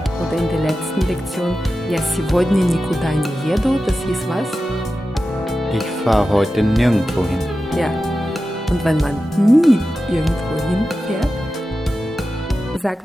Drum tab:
CC |x---------------|----------------|----------------|----------------|
HH |--x-x-x-x-x-x-x-|x-x-x-x-x-x-x-x-|x-x-x-x-x-xxxxx-|x-x-x-x-x-xxxxx-|
SD |----r-------r---|----r-------r---|----r-------r---|----r-------r---|
BD |o-----o---o---o-|------o-o-------|o-----o---o-----|------o-o-------|

CC |----------------|
HH |x-x-x-x-x-x-x-x-|
SD |----r-------r---|
BD |o-----o---o---o-|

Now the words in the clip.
oder in der letzten Lektion Я сегодня никуда не еду, das hieß was? Ich fahre heute nirgendwo hin. Ja. Und wenn man nie irgendwo hinfährt, sagt